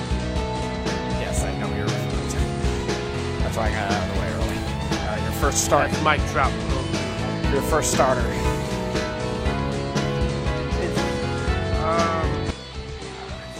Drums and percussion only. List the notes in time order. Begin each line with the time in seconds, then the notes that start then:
0.10 kick, closed hi-hat
0.36 kick, closed hi-hat
0.62 closed hi-hat
0.86 snare, closed hi-hat
1.11 open hi-hat
1.37 kick, closed hi-hat
1.64 closed hi-hat
1.87 snare, closed hi-hat
2.13 kick, closed hi-hat
2.39 kick, closed hi-hat
2.63 kick, snare, closed hi-hat
2.88 snare, closed hi-hat
3.14 open hi-hat
3.40 kick, closed hi-hat
3.65 kick, closed hi-hat
3.90 snare, closed hi-hat
4.16 kick, closed hi-hat
4.41 kick, closed hi-hat
4.67 closed hi-hat
4.91 snare, closed hi-hat
5.17 open hi-hat
5.43 kick, closed hi-hat
5.68 closed hi-hat
5.92 snare, closed hi-hat
6.18 kick, closed hi-hat
6.43 kick, closed hi-hat
6.68 kick, snare, closed hi-hat
6.93 snare, closed hi-hat
7.18 closed hi-hat
7.44 kick, closed hi-hat
7.69 kick, closed hi-hat
7.93 snare, closed hi-hat
8.19 kick, closed hi-hat
8.45 kick, closed hi-hat
8.69 snare, closed hi-hat
8.95 snare, closed hi-hat
9.20 open hi-hat
9.45 kick, closed hi-hat
9.72 closed hi-hat
9.95 snare, closed hi-hat
10.21 kick, closed hi-hat
10.46 kick, closed hi-hat
10.71 kick, snare, closed hi-hat
10.96 snare, closed hi-hat
11.22 open hi-hat
11.47 kick, closed hi-hat
11.73 kick, closed hi-hat
11.97 snare, closed hi-hat
12.23 kick, closed hi-hat